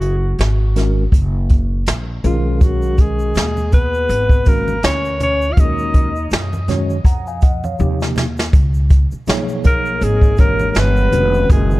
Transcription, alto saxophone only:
0, 0, Header, 1, 2, 480
1, 0, Start_track
1, 0, Tempo, 740741
1, 1690, Time_signature, 4, 2, 24, 8
1, 7644, End_track
2, 0, Start_track
2, 0, Title_t, "Alto saxophone"
2, 0, Program_c, 0, 65
2, 0, Note_on_c, 0, 66, 81
2, 260, Note_off_c, 0, 66, 0
2, 1462, Note_on_c, 0, 65, 74
2, 1706, Note_on_c, 0, 66, 83
2, 1716, Note_off_c, 0, 65, 0
2, 1947, Note_on_c, 0, 68, 86
2, 1956, Note_off_c, 0, 66, 0
2, 2418, Note_off_c, 0, 68, 0
2, 2422, Note_on_c, 0, 71, 94
2, 2907, Note_on_c, 0, 70, 87
2, 2916, Note_off_c, 0, 71, 0
2, 3138, Note_off_c, 0, 70, 0
2, 3143, Note_on_c, 0, 73, 92
2, 3360, Note_off_c, 0, 73, 0
2, 3388, Note_on_c, 0, 73, 96
2, 3583, Note_on_c, 0, 77, 70
2, 3593, Note_off_c, 0, 73, 0
2, 3630, Note_on_c, 0, 75, 92
2, 3640, Note_off_c, 0, 77, 0
2, 4100, Note_off_c, 0, 75, 0
2, 6263, Note_on_c, 0, 70, 98
2, 6505, Note_on_c, 0, 68, 95
2, 6515, Note_off_c, 0, 70, 0
2, 6742, Note_on_c, 0, 70, 93
2, 6751, Note_off_c, 0, 68, 0
2, 6943, Note_off_c, 0, 70, 0
2, 6943, Note_on_c, 0, 70, 74
2, 6987, Note_on_c, 0, 71, 112
2, 6997, Note_off_c, 0, 70, 0
2, 7459, Note_off_c, 0, 71, 0
2, 7471, Note_on_c, 0, 68, 95
2, 7644, Note_off_c, 0, 68, 0
2, 7644, End_track
0, 0, End_of_file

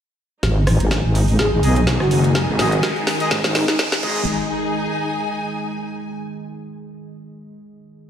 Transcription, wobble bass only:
0, 0, Header, 1, 2, 480
1, 0, Start_track
1, 0, Tempo, 480000
1, 431, Time_signature, 4, 2, 24, 8
1, 8094, End_track
2, 0, Start_track
2, 0, Title_t, "Wobble bass"
2, 0, Program_c, 0, 39
2, 430, Note_on_c, 0, 32, 91
2, 781, Note_off_c, 0, 32, 0
2, 802, Note_on_c, 0, 32, 91
2, 1021, Note_off_c, 0, 32, 0
2, 1042, Note_on_c, 0, 32, 94
2, 1373, Note_off_c, 0, 32, 0
2, 1390, Note_on_c, 0, 32, 96
2, 1501, Note_off_c, 0, 32, 0
2, 1522, Note_on_c, 0, 32, 94
2, 1613, Note_off_c, 0, 32, 0
2, 1630, Note_on_c, 0, 35, 101
2, 1981, Note_off_c, 0, 35, 0
2, 2002, Note_on_c, 0, 30, 103
2, 2461, Note_off_c, 0, 30, 0
2, 2482, Note_on_c, 0, 32, 98
2, 2573, Note_off_c, 0, 32, 0
2, 2590, Note_on_c, 0, 32, 99
2, 2813, Note_off_c, 0, 32, 0
2, 3310, Note_on_c, 0, 32, 102
2, 3421, Note_off_c, 0, 32, 0
2, 3442, Note_on_c, 0, 32, 97
2, 3661, Note_off_c, 0, 32, 0
2, 4031, Note_on_c, 0, 32, 99
2, 4254, Note_off_c, 0, 32, 0
2, 8094, End_track
0, 0, End_of_file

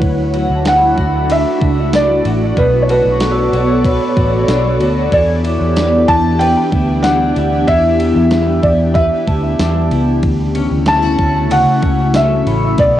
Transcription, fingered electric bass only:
0, 0, Header, 1, 2, 480
1, 0, Start_track
1, 0, Tempo, 638298
1, 14, Time_signature, 4, 2, 24, 8
1, 9769, End_track
2, 0, Start_track
2, 0, Title_t, "Fingered electric bass"
2, 0, Program_c, 0, 33
2, 14, Note_on_c, 0, 38, 111
2, 356, Note_off_c, 0, 38, 0
2, 374, Note_on_c, 0, 38, 101
2, 716, Note_off_c, 0, 38, 0
2, 734, Note_on_c, 0, 38, 102
2, 1076, Note_off_c, 0, 38, 0
2, 1216, Note_on_c, 0, 37, 75
2, 1671, Note_off_c, 0, 37, 0
2, 1694, Note_on_c, 0, 33, 90
2, 1922, Note_off_c, 0, 33, 0
2, 1933, Note_on_c, 0, 35, 115
2, 2275, Note_off_c, 0, 35, 0
2, 2293, Note_on_c, 0, 35, 91
2, 2635, Note_off_c, 0, 35, 0
2, 2651, Note_on_c, 0, 35, 95
2, 2994, Note_off_c, 0, 35, 0
2, 3136, Note_on_c, 0, 33, 96
2, 3363, Note_off_c, 0, 33, 0
2, 3370, Note_on_c, 0, 35, 92
2, 3600, Note_off_c, 0, 35, 0
2, 3612, Note_on_c, 0, 38, 83
2, 3841, Note_off_c, 0, 38, 0
2, 3854, Note_on_c, 0, 40, 113
2, 4196, Note_off_c, 0, 40, 0
2, 4216, Note_on_c, 0, 40, 99
2, 4557, Note_off_c, 0, 40, 0
2, 4575, Note_on_c, 0, 40, 106
2, 4917, Note_off_c, 0, 40, 0
2, 5056, Note_on_c, 0, 38, 93
2, 5511, Note_off_c, 0, 38, 0
2, 5537, Note_on_c, 0, 38, 82
2, 5764, Note_off_c, 0, 38, 0
2, 5775, Note_on_c, 0, 40, 117
2, 6116, Note_off_c, 0, 40, 0
2, 6137, Note_on_c, 0, 40, 100
2, 6478, Note_off_c, 0, 40, 0
2, 6494, Note_on_c, 0, 40, 100
2, 6836, Note_off_c, 0, 40, 0
2, 6975, Note_on_c, 0, 38, 86
2, 7203, Note_off_c, 0, 38, 0
2, 7213, Note_on_c, 0, 40, 88
2, 7441, Note_off_c, 0, 40, 0
2, 7454, Note_on_c, 0, 37, 91
2, 7682, Note_off_c, 0, 37, 0
2, 7695, Note_on_c, 0, 38, 97
2, 8036, Note_off_c, 0, 38, 0
2, 8051, Note_on_c, 0, 38, 98
2, 8395, Note_off_c, 0, 38, 0
2, 8415, Note_on_c, 0, 38, 99
2, 8756, Note_off_c, 0, 38, 0
2, 8896, Note_on_c, 0, 37, 88
2, 9351, Note_off_c, 0, 37, 0
2, 9373, Note_on_c, 0, 33, 86
2, 9602, Note_off_c, 0, 33, 0
2, 9617, Note_on_c, 0, 35, 120
2, 9769, Note_off_c, 0, 35, 0
2, 9769, End_track
0, 0, End_of_file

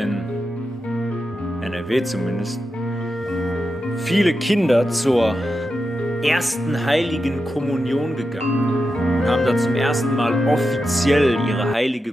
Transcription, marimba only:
0, 0, Header, 1, 2, 480
1, 0, Start_track
1, 0, Key_signature, -5, "minor"
1, 0, Tempo, 540054
1, 740, Time_signature, 7, 3, 24, 8
1, 10428, End_track
2, 0, Start_track
2, 0, Title_t, "Marimba"
2, 0, Program_c, 0, 12
2, 8, Note_on_c, 0, 60, 64
2, 140, Note_off_c, 0, 60, 0
2, 254, Note_on_c, 0, 68, 58
2, 385, Note_off_c, 0, 68, 0
2, 500, Note_on_c, 0, 60, 53
2, 629, Note_off_c, 0, 60, 0
2, 746, Note_on_c, 0, 58, 70
2, 874, Note_off_c, 0, 58, 0
2, 992, Note_on_c, 0, 65, 53
2, 1118, Note_off_c, 0, 65, 0
2, 1231, Note_on_c, 0, 61, 57
2, 1358, Note_off_c, 0, 61, 0
2, 1470, Note_on_c, 0, 68, 51
2, 1598, Note_off_c, 0, 68, 0
2, 1706, Note_on_c, 0, 60, 58
2, 1835, Note_off_c, 0, 60, 0
2, 1947, Note_on_c, 0, 68, 54
2, 2076, Note_off_c, 0, 68, 0
2, 2193, Note_on_c, 0, 60, 50
2, 2321, Note_off_c, 0, 60, 0
2, 2435, Note_on_c, 0, 58, 74
2, 2562, Note_off_c, 0, 58, 0
2, 2673, Note_on_c, 0, 65, 53
2, 2801, Note_off_c, 0, 65, 0
2, 2919, Note_on_c, 0, 61, 58
2, 3046, Note_off_c, 0, 61, 0
2, 3158, Note_on_c, 0, 68, 55
2, 3285, Note_off_c, 0, 68, 0
2, 3402, Note_on_c, 0, 60, 66
2, 3528, Note_off_c, 0, 60, 0
2, 3645, Note_on_c, 0, 68, 66
2, 3771, Note_off_c, 0, 68, 0
2, 3881, Note_on_c, 0, 60, 59
2, 4008, Note_off_c, 0, 60, 0
2, 4118, Note_on_c, 0, 58, 71
2, 4246, Note_off_c, 0, 58, 0
2, 4350, Note_on_c, 0, 65, 61
2, 4480, Note_off_c, 0, 65, 0
2, 4588, Note_on_c, 0, 61, 59
2, 4719, Note_off_c, 0, 61, 0
2, 4825, Note_on_c, 0, 68, 54
2, 4957, Note_off_c, 0, 68, 0
2, 5072, Note_on_c, 0, 60, 66
2, 5202, Note_off_c, 0, 60, 0
2, 5321, Note_on_c, 0, 68, 63
2, 5449, Note_off_c, 0, 68, 0
2, 5553, Note_on_c, 0, 60, 57
2, 5683, Note_off_c, 0, 60, 0
2, 5796, Note_on_c, 0, 58, 74
2, 5926, Note_off_c, 0, 58, 0
2, 6035, Note_on_c, 0, 65, 55
2, 6165, Note_off_c, 0, 65, 0
2, 6273, Note_on_c, 0, 61, 60
2, 6403, Note_off_c, 0, 61, 0
2, 6516, Note_on_c, 0, 68, 53
2, 6646, Note_off_c, 0, 68, 0
2, 6752, Note_on_c, 0, 60, 65
2, 6882, Note_off_c, 0, 60, 0
2, 6995, Note_on_c, 0, 68, 53
2, 7124, Note_off_c, 0, 68, 0
2, 7242, Note_on_c, 0, 60, 52
2, 7369, Note_off_c, 0, 60, 0
2, 7482, Note_on_c, 0, 61, 85
2, 7609, Note_off_c, 0, 61, 0
2, 7720, Note_on_c, 0, 68, 61
2, 7847, Note_off_c, 0, 68, 0
2, 7954, Note_on_c, 0, 58, 77
2, 8083, Note_off_c, 0, 58, 0
2, 8193, Note_on_c, 0, 70, 65
2, 8321, Note_off_c, 0, 70, 0
2, 8422, Note_on_c, 0, 58, 81
2, 8553, Note_off_c, 0, 58, 0
2, 8666, Note_on_c, 0, 68, 72
2, 8795, Note_off_c, 0, 68, 0
2, 8900, Note_on_c, 0, 61, 75
2, 9031, Note_off_c, 0, 61, 0
2, 9140, Note_on_c, 0, 61, 89
2, 9271, Note_off_c, 0, 61, 0
2, 9383, Note_on_c, 0, 68, 68
2, 9512, Note_off_c, 0, 68, 0
2, 9619, Note_on_c, 0, 58, 68
2, 9749, Note_off_c, 0, 58, 0
2, 9851, Note_on_c, 0, 70, 67
2, 9983, Note_off_c, 0, 70, 0
2, 10095, Note_on_c, 0, 58, 83
2, 10225, Note_off_c, 0, 58, 0
2, 10338, Note_on_c, 0, 68, 71
2, 10428, Note_off_c, 0, 68, 0
2, 10428, End_track
0, 0, End_of_file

